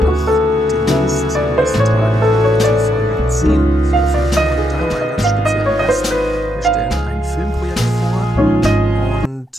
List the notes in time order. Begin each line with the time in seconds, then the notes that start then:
Already playing: C#3 B3
0.00 D2 E3 F#4, brush sweep
0.07 F#4
0.27 A4
0.87 C#3 F#3 B3 E4, snare, hi-hat pedal
1.35 D5
1.58 C5
1.74 A1, brush sweep, snare
1.79 C#5
2.01 E4
2.22 A4
2.31 A3 F#4
2.44 C#5
2.60 snare, hi-hat pedal
2.64 D5
3.18 B1
3.41 D#3 G#3
3.45 C#2 D#3 C#4 F4, brush sweep
3.52 F4
3.93 F5
4.14 D5
4.32 snare, hi-hat pedal
4.37 D#5
4.58 G#4
4.79 B4
4.90 muted upright bass stroke, snare
5.01 D#5
5.18 G#1, brush sweep, snare
5.24 F5
5.45 D#5
5.66 C#5
5.79 D#5
5.89 C5
6.04 snare, hi-hat pedal
6.11 B4
6.65 F5
6.90 C#2 F3 G#3 G#4, brush sweep, snare
7.76 A#1, snare, hi-hat pedal
8.35 D#3 G#3 C#4 F4 C#5, kick
8.62 G#1 D#5, brush sweep, snare
9.22 D#3